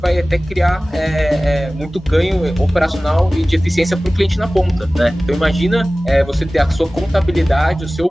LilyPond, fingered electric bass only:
\new Staff \with { instrumentName = "Fingered electric bass" } { \clef bass \time 4/4 \key ees \mixolydian \tempo 4 = 120 ees,8 ees16 r16 ees,16 r16 des,8 ees16 r16 ees4. | f,16 r16 f16 r16 f,16 r16 c,8 f,8 f,8. f8 r16 | f,8 f16 r16 f,16 r16 ees,8 f16 r16 f4. | ees,16 r16 ees16 r16 ees,16 r16 bes,,8 ees,8 ees,8. ees8 r16 | }